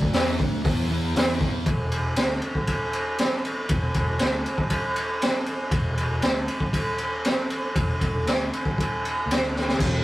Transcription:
Already playing: picked electric bass D2
0.02 kick
0.13 picked electric bass E2, distorted electric guitar E3 B3 E4, snare, open hi-hat
0.40 picked electric bass D2, distorted electric guitar D3 A3, kick
0.64 picked electric bass E2, distorted electric guitar E3 B3 E4, kick, open hi-hat
0.89 picked electric bass E2, distorted electric guitar E3 B3 E4
1.16 picked electric bass E2, distorted electric guitar E3 B3 E4, snare, open hi-hat
1.41 kick
1.66 picked electric bass E1, kick, ride
1.92 ride
2.16 picked electric bass D2, snare, ride
2.42 ride
2.55 kick
2.67 kick, ride
2.93 ride
3.18 snare, ride
3.45 ride
3.69 picked electric bass E1, kick, ride
3.94 kick, ride
4.19 picked electric bass D2, snare, ride
4.46 ride
4.58 kick
4.70 kick, ride
4.96 ride
5.22 snare, ride
5.46 ride
5.71 picked electric bass E1, kick, ride
5.97 ride
6.22 picked electric bass D2, snare, ride
6.48 ride
6.60 kick
6.73 kick, ride
6.98 ride
7.25 snare, ride
7.50 ride
7.75 picked electric bass E1, kick, ride
8.01 kick, ride
8.25 picked electric bass D2, snare, ride
8.53 ride
8.65 kick
8.78 kick, ride
9.05 ride
9.26 picked electric bass D2
9.31 snare, ride
9.56 snare
9.68 snare
9.79 picked electric bass E1, distorted electric guitar E2 B2 E3, kick, crash, ride

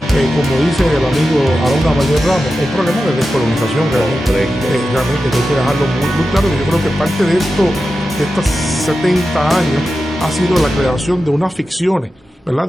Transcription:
0.07 picked electric bass D#2, distorted electric guitar D#3 G3 A#3 D#4, kick, ride
0.42 picked electric bass D#2, distorted electric guitar D#3 G3 A#3 D#4, ride
0.77 picked electric bass A#1, distorted electric guitar D#3 G3 A#3 D#4, kick, ride
1.12 picked electric bass D#2, distorted electric guitar D#3 G3 A#3 D#4, snare
1.45 picked electric bass A#2, distorted electric guitar D#3 G3 A#3 D#4, mid tom
1.65 snare
1.80 picked electric bass D#2, distorted electric guitar D#3 G3 A#3 D#4, floor tom
2.00 snare
2.15 picked electric bass D2, distorted electric guitar D3 F3 A3 D4, kick, crash
2.49 picked electric bass D2, distorted electric guitar D3 F3 A3 D4, closed hi-hat
2.84 distorted electric guitar D3 F3 A3 D4, picked electric bass D3, closed hi-hat
3.20 picked electric bass D2, distorted electric guitar D3 F3 A3 D4, snare, closed hi-hat
3.55 picked electric bass A2, distorted electric guitar D3 F3 A3 D4, closed hi-hat
3.89 picked electric bass D2, distorted electric guitar D3 F3 A3 D4, clean electric guitar F4, closed hi-hat
4.24 picked electric bass B1, distorted electric guitar B2 F#3 B3 D4, kick, closed hi-hat
4.60 distorted electric guitar B2 F#3 B3 D4, picked electric bass B2, closed hi-hat
4.96 picked electric bass B1, distorted electric guitar B2 F#3 B3 D4, closed hi-hat
5.30 picked electric bass B1, distorted electric guitar B2 F#3 B3 D4, snare, closed hi-hat
5.64 picked electric bass B1, distorted electric guitar B2 F#3 B3 D4, closed hi-hat
6.00 picked electric bass F#1, distorted electric guitar B2 F#3 B3 D4, clean electric guitar F#4, closed hi-hat
6.34 picked electric bass G1, distorted electric guitar G2 D3 G3 B3 D4, kick, closed hi-hat
6.69 picked electric bass G1, distorted electric guitar G2 D3 G3 B3 D4, closed hi-hat
7.05 distorted electric guitar G2 D3 G3 B3 D4, picked electric bass G2, closed hi-hat
7.40 picked electric bass G1, distorted electric guitar G2 D3 G3 B3 D4, snare, closed hi-hat
7.75 picked electric bass D2, distorted electric guitar G2 D3 G3 B3 D4, closed hi-hat
8.10 picked electric bass D2, distorted electric guitar G2 D3 G3 B3 D4, closed hi-hat
8.44 picked electric bass D#2, distorted electric guitar D#3 G3 A#3 D#4, kick, closed hi-hat
8.79 picked electric bass D#3, distorted electric guitar D#3 G3 A#3 D#4, closed hi-hat
9.14 picked electric bass D#2, distorted electric guitar D#3 G3 A#3 D#4, closed hi-hat
9.50 picked electric bass D#2, distorted electric guitar D#3 G3 A#3 D#4, snare, closed hi-hat
9.85 picked electric bass D#2, distorted electric guitar D#3 G3 A#3 D#4, closed hi-hat
10.18 picked electric bass D#2, distorted electric guitar D#3 G3 A#3 D#4, closed hi-hat
10.54 picked electric bass D2, distorted electric guitar D3 F3 A3 D4, snare, floor tom, ride bell

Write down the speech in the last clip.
como dice el amigo Aaron Gamaliel Ramos, un problema de descolonización realmente. realmente que hay que dejarlo muy, muy claro que yo creo que parte de esto de estos 70 años ha sido la creación de unas ficciones ¿verdad?